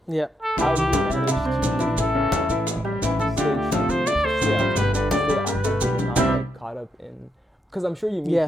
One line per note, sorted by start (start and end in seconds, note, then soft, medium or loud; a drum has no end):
0.43 0.58 A4 loud
0.56 0.91 C2 medium
0.56 0.91 C3 medium
0.56 0.91 E3 medium
0.56 0.87 E3 medium
0.56 0.91 G3 medium
0.56 0.92 D4 medium
0.56 0.87 E4 medium
0.56 0.93 E4 medium
0.56 0.75 G4 loud
0.56 high bongo medium
0.56 high conga soft
0.56 maracas medium
0.75 1.09 G4 loud
0.75 high conga soft
0.75 maracas medium
0.92 1.09 G2 medium
0.92 1.09 C3 medium
0.92 1.09 E3 medium
0.92 1.10 G3 medium
0.92 1.22 G3 medium
0.92 1.10 D4 medium
0.92 1.09 E4 medium
0.92 1.22 G4 medium
0.92 high bongo medium
0.92 high conga medium
0.92 maracas medium
1.10 1.35 C3 medium
1.10 1.27 G3 soft
1.10 1.27 D4 soft
1.10 1.27 E4 soft
1.10 1.33 E4 medium
1.10 high bongo soft
1.10 high conga soft
1.10 maracas soft
1.27 2.00 D4 medium
1.27 1.42 E4 medium
1.27 1.42 E5 medium
1.27 muted nylon-string guitar stroke medium
1.27 high bongo medium
1.27 high conga soft
1.27 maracas medium
1.35 1.61 C2 medium
1.45 1.74 C4 medium
1.45 1.74 C5 medium
1.45 high bongo soft
1.45 high conga soft
1.62 1.96 A#1 medium
1.62 1.80 C3 medium
1.62 1.80 E3 medium
1.62 1.81 G3 medium
1.62 1.80 D4 medium
1.62 1.79 E4 medium
1.62 high bongo soft
1.62 low bongo medium
1.62 high conga medium
1.62 maracas medium
1.79 2.09 E3 medium
1.79 1.98 G3 soft
1.79 1.98 D4 soft
1.79 2.09 E4 medium
1.79 1.97 E4 soft
1.79 high bongo soft
1.79 high conga medium
1.79 maracas soft
1.97 2.30 A1 loud
1.97 2.32 E3 medium
1.97 2.33 G3 medium
1.97 2.33 C#4 medium
1.97 2.33 E4 medium
1.97 high bongo medium
1.97 high conga soft
1.97 maracas medium
2.01 2.65 A4 medium
2.15 2.44 C#3 medium
2.15 2.44 C#4 medium
2.15 high conga soft
2.32 2.48 E2 medium
2.32 2.50 E3 medium
2.32 2.50 G3 medium
2.32 2.51 C#4 medium
2.32 2.50 E4 medium
2.32 high bongo medium
2.32 high conga medium
2.32 maracas medium
2.49 2.75 A2 medium
2.49 2.79 E3 medium
2.49 2.68 G3 soft
2.49 2.67 C#4 soft
2.49 2.79 E4 medium
2.49 2.67 E4 soft
2.49 high bongo soft
2.49 high conga soft
2.49 maracas soft
2.67 muted nylon-string guitar stroke medium
2.67 high bongo medium
2.67 high conga soft
2.67 maracas medium
2.76 3.01 A1 medium
2.85 2.99 G3 medium
2.85 2.99 G4 medium
2.85 high bongo soft
2.85 high conga soft
3.02 3.35 A1 medium
3.02 3.19 E3 medium
3.02 3.31 E3 medium
3.02 3.20 G3 medium
3.02 3.20 C#4 medium
3.02 3.31 E4 medium
3.02 3.19 E4 medium
3.02 high bongo soft
3.02 low bongo medium
3.02 high conga soft
3.02 maracas medium
3.19 3.37 G3 soft
3.19 3.38 C#4 soft
3.19 3.37 E4 soft
3.19 3.28 A4 medium
3.19 high bongo soft
3.19 high conga medium
3.19 maracas soft
3.37 3.70 D2 loud
3.37 3.71 D3 medium
3.37 3.66 D3 medium
3.37 3.72 A3 medium
3.37 3.72 C4 medium
3.37 3.66 D4 medium
3.37 3.72 F4 medium
3.37 3.54 G4 medium
3.37 high bongo medium
3.37 maracas medium
3.55 3.71 G4 medium
3.55 high conga soft
3.72 3.88 A1 medium
3.72 3.89 D3 medium
3.72 4.01 F3 medium
3.72 3.89 A3 medium
3.72 3.88 C4 medium
3.72 4.01 F4 medium
3.72 3.87 F4 medium
3.72 3.92 A4 medium
3.72 high bongo medium
3.72 high conga medium
3.72 maracas medium
3.88 4.14 D3 medium
3.88 4.06 A3 soft
3.88 4.06 C4 soft
3.88 4.06 F4 soft
3.88 4.08 C5 loud
3.88 high bongo soft
3.88 high conga soft
3.88 maracas soft
4.07 4.21 D4 medium
4.07 4.26 D5 loud
4.07 4.22 D5 medium
4.07 muted nylon-string guitar stroke medium
4.07 high bongo medium
4.07 high conga soft
4.07 maracas medium
4.15 4.40 D2 medium
4.24 4.53 A3 medium
4.24 4.53 A4 medium
4.24 4.79 C5 loud
4.24 high bongo soft
4.24 high conga soft
4.42 4.75 G#1 medium
4.42 4.59 D3 medium
4.42 4.59 A3 medium
4.42 4.59 C4 medium
4.42 4.58 F4 medium
4.42 high bongo soft
4.42 low bongo medium
4.42 high conga medium
4.42 maracas medium
4.59 4.88 G3 medium
4.59 4.77 A3 soft
4.59 4.77 C4 soft
4.59 4.76 F4 soft
4.59 4.88 G4 medium
4.59 high bongo soft
4.59 high conga medium
4.59 maracas soft
4.75 5.09 G1 loud
4.75 5.10 D3 medium
4.75 5.11 G3 medium
4.75 5.12 B3 medium
4.75 5.12 G4 medium
4.75 4.94 B4 medium
4.75 high bongo medium
4.75 high conga soft
4.75 maracas medium
4.94 5.23 D3 medium
4.94 5.23 D4 medium
4.94 5.11 B4 medium
4.94 high conga soft
4.94 maracas medium
5.11 5.27 D2 medium
5.11 5.29 D3 medium
5.11 5.29 G3 medium
5.11 5.29 B3 medium
5.11 5.28 G4 medium
5.11 5.44 D5 medium
5.11 high bongo medium
5.11 high conga loud
5.11 maracas medium
5.28 5.54 G2 medium
5.28 5.58 G3 medium
5.28 5.46 B3 soft
5.28 5.46 G4 soft
5.28 5.58 G4 medium
5.28 high bongo soft
5.28 high conga soft
5.28 maracas soft
5.46 5.96 B4 medium
5.46 muted nylon-string guitar stroke medium
5.46 high bongo medium
5.46 high conga soft
5.46 maracas medium
5.55 5.80 G1 medium
5.64 5.79 A3 medium
5.64 5.79 A4 medium
5.64 high bongo medium
5.64 high conga soft
5.64 maracas medium
5.81 6.15 B1 medium
5.81 5.99 D3 medium
5.81 6.10 G3 medium
5.81 5.99 G3 medium
5.81 5.99 B3 medium
5.81 6.10 G4 medium
5.81 5.98 G4 medium
5.81 low bongo medium
5.81 high conga soft
5.81 maracas medium
5.99 6.17 G3 soft
5.99 6.17 B3 soft
5.99 6.16 G4 soft
5.99 low bongo medium
5.99 high conga medium
5.99 maracas soft
6.16 6.33 C2 medium
6.16 6.32 C3 medium
6.16 6.31 C3 medium
6.16 6.31 E3 medium
6.16 6.33 G3 medium
6.16 6.32 G3 medium
6.16 6.33 C4 medium
6.16 6.33 D4 medium
6.16 6.32 D4 medium
6.16 6.33 E4 medium
6.16 6.32 E4 medium
6.16 6.33 G4 medium
6.16 6.33 E5 medium
6.16 low bongo loud
6.16 low conga loud
6.16 maracas loud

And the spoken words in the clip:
Yeah. How have you managed to uh, stay true, stay authentic, stay authentic, and not get caught up in? Because I'm sure you meet Yeah.